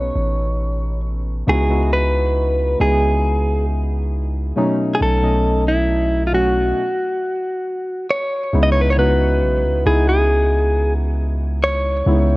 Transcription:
Already playing: B1 B2 B3 C#4 D#4 A4 B4 C#5
0.15 A1
1.47 C#2 C#3 G#3 B3 D#4 E4 F#4 G#4
1.69 C#3 G#3 B3 D#4 E4 F#4
1.93 B4
2.80 C#2 C#3 G#3 B3 D#4 E4 G#4
4.56 B2 F#3 A3 C#4 D#4
4.95 G#4
5.01 B1 A4
5.22 B2 F#3 A3 C#4 D#5
5.68 E4
6.27 F4
6.32 B2 F#3 A3 C#4 F#4
8.11 C#5
8.53 C#2 C#3 G#3 B3 D#4 E4
8.63 D#5
8.72 C#5
8.81 B4
8.90 C#5
8.97 C#3 G#3 B3 D#4 F#4 B4
9.42 B1
9.64 C#2
9.85 C#2 C#3 G#3 B3 D#4 E4 G#4
10.09 G#4
11.64 C#5
12.06 C#2 C#3 G#3 B3 D#4 E4

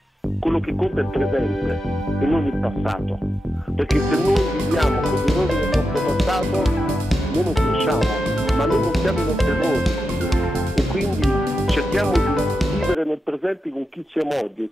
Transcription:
0.24 G1 G3 D4 B4 G5
0.47 G1
0.70 G1
0.93 G1
1.16 G1
1.39 G1
1.62 E1
1.85 F1
2.08 G1
2.30 G1
2.53 G1
2.76 G1
2.99 G1
3.22 G1
3.45 E1
3.68 F1
3.89 G1 D3 B3 D4 G4, kick, crash
4.02 G3
4.14 B3, closed hi-hat
4.25 G1, closed hi-hat
4.35 B4 D5, kick, snare
4.48 G5
4.59 G1 D4 F4 B5, closed hi-hat
4.71 B3 D4 G4 D6, closed hi-hat
4.81 G1 A4 B5, kick, closed hi-hat
4.94 G5
5.04 G1 B4 D5, closed hi-hat
5.17 closed hi-hat
5.28 D2 B3, kick, snare
5.40 G3
5.49 F1 C5, closed hi-hat
5.62 G3, closed hi-hat
5.72 G1 D3 B3 D4 E4 D5, kick, closed hi-hat
5.85 G3
5.95 B3 B4, closed hi-hat
6.08 G1, closed hi-hat
6.20 D5, kick, snare
6.31 G5
6.43 G1 D4 E4 B5, closed hi-hat
6.54 B3 D4 E4 D6, closed hi-hat
6.66 G1 B5, kick, closed hi-hat
6.77 G5
6.88 G1 D5, closed hi-hat
7.00 closed hi-hat
7.11 D2 B3, kick, snare
7.23 G3
7.34 G1, closed hi-hat
7.46 G3, closed hi-hat
7.56 A1 E3 C4 E4 A4, kick, closed hi-hat
7.69 A3
7.80 C4, closed hi-hat
7.91 A1, closed hi-hat
8.01 C5 E5, kick, snare
8.14 A5
8.26 A1 E4 A4 C6, closed hi-hat
8.37 C4 E4 A4 E6, closed hi-hat
8.47 A1 A4 C6, kick, closed hi-hat
8.60 A5
8.70 A1 B4 E5, closed hi-hat
8.83 closed hi-hat
8.95 E2 C4, kick, snare
9.06 A3
9.16 G1 A4, closed hi-hat
9.29 A3, closed hi-hat
9.39 F1 F3 C4 F4 A4 C5, kick, closed hi-hat
9.52 A3
9.62 C4 C5, closed hi-hat
9.75 F1, closed hi-hat
9.86 F5, kick, snare
9.98 A5
10.09 F1 F4 A4 C6, closed hi-hat
10.20 C4 F4 A4 F6, closed hi-hat
10.32 F1 C6, kick, closed hi-hat
10.43 A5
10.55 F1 F5, closed hi-hat
10.66 closed hi-hat
10.78 C2 C4, kick, snare
10.89 A3
11.01 F1, closed hi-hat
11.12 A3, closed hi-hat
11.22 G1 D3 B3 D4 G4, kick, closed hi-hat
11.35 G3
11.46 B3, closed hi-hat
11.58 G1, closed hi-hat
11.68 B4 D5, kick, snare
11.81 G5
11.92 G1 D4 F4 B5, closed hi-hat
12.04 B3 D4 G4 D6, closed hi-hat
12.14 G1 A4 B5, kick, closed hi-hat
12.27 G5
12.37 G1 B4 D5, closed hi-hat
12.50 closed hi-hat
12.61 D2 B3, kick, snare
12.72 G3
12.83 F1 C5, closed hi-hat

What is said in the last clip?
quello che conta è il presente e non il passato, perché se noi viviamo con gli errori del nostro passato, noi non cresciamo, ma noi non siamo i nostri errori e quindi cerchiamo di vivere nel presente con chi siamo oggi.